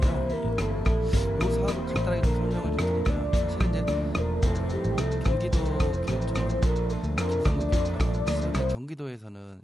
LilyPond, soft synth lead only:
\new Staff \with { instrumentName = "Soft synth lead" } { \time 4/4 \key bes \lydian \tempo 4 = 109 c''8 bes'8 a'4 bes'4 c''8 c''8 | bes'8 a'8 bes'8 d''2 bes'8 | a'8 g'8 a'8 c''2 c''8 | bes'8 a'8 bes'8 d''2 c''8 | }